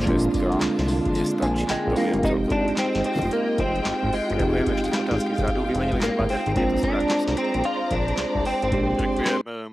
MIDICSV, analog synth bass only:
0, 0, Header, 1, 2, 480
1, 0, Start_track
1, 0, Tempo, 540541
1, 62, Time_signature, 4, 2, 24, 8
1, 8360, End_track
2, 0, Start_track
2, 0, Title_t, "Analog synth bass"
2, 0, Program_c, 0, 38
2, 63, Note_on_c, 0, 34, 110
2, 256, Note_off_c, 0, 34, 0
2, 459, Note_on_c, 0, 36, 51
2, 493, Note_off_c, 0, 36, 0
2, 544, Note_on_c, 0, 36, 47
2, 606, Note_off_c, 0, 36, 0
2, 698, Note_on_c, 0, 36, 77
2, 891, Note_off_c, 0, 36, 0
2, 1263, Note_on_c, 0, 34, 98
2, 1456, Note_off_c, 0, 34, 0
2, 1506, Note_on_c, 0, 34, 52
2, 1567, Note_off_c, 0, 34, 0
2, 1661, Note_on_c, 0, 34, 108
2, 1728, Note_off_c, 0, 34, 0
2, 1899, Note_on_c, 0, 31, 90
2, 1967, Note_off_c, 0, 31, 0
2, 1983, Note_on_c, 0, 29, 96
2, 2176, Note_off_c, 0, 29, 0
2, 2381, Note_on_c, 0, 32, 47
2, 2414, Note_off_c, 0, 32, 0
2, 2620, Note_on_c, 0, 32, 90
2, 2687, Note_off_c, 0, 32, 0
2, 2862, Note_on_c, 0, 29, 84
2, 2929, Note_off_c, 0, 29, 0
2, 3183, Note_on_c, 0, 29, 92
2, 3376, Note_off_c, 0, 29, 0
2, 3425, Note_on_c, 0, 32, 54
2, 3487, Note_off_c, 0, 32, 0
2, 3575, Note_on_c, 0, 32, 101
2, 3644, Note_off_c, 0, 32, 0
2, 3820, Note_on_c, 0, 31, 86
2, 3887, Note_off_c, 0, 31, 0
2, 3902, Note_on_c, 0, 29, 105
2, 4096, Note_off_c, 0, 29, 0
2, 4300, Note_on_c, 0, 32, 47
2, 4333, Note_off_c, 0, 32, 0
2, 4538, Note_on_c, 0, 32, 80
2, 4606, Note_off_c, 0, 32, 0
2, 4779, Note_on_c, 0, 29, 84
2, 4847, Note_off_c, 0, 29, 0
2, 5104, Note_on_c, 0, 29, 101
2, 5297, Note_off_c, 0, 29, 0
2, 5346, Note_on_c, 0, 32, 52
2, 5407, Note_off_c, 0, 32, 0
2, 5496, Note_on_c, 0, 32, 91
2, 5565, Note_off_c, 0, 32, 0
2, 5742, Note_on_c, 0, 32, 92
2, 5808, Note_off_c, 0, 32, 0
2, 5825, Note_on_c, 0, 34, 103
2, 6017, Note_off_c, 0, 34, 0
2, 6222, Note_on_c, 0, 36, 51
2, 6255, Note_off_c, 0, 36, 0
2, 6461, Note_on_c, 0, 36, 87
2, 6528, Note_off_c, 0, 36, 0
2, 6702, Note_on_c, 0, 34, 95
2, 6769, Note_off_c, 0, 34, 0
2, 7024, Note_on_c, 0, 34, 100
2, 7217, Note_off_c, 0, 34, 0
2, 7265, Note_on_c, 0, 36, 53
2, 7327, Note_off_c, 0, 36, 0
2, 7416, Note_on_c, 0, 36, 95
2, 7485, Note_off_c, 0, 36, 0
2, 7660, Note_on_c, 0, 32, 83
2, 7744, Note_on_c, 0, 34, 103
2, 7757, Note_off_c, 0, 32, 0
2, 7937, Note_off_c, 0, 34, 0
2, 8140, Note_on_c, 0, 36, 46
2, 8173, Note_off_c, 0, 36, 0
2, 8360, End_track
0, 0, End_of_file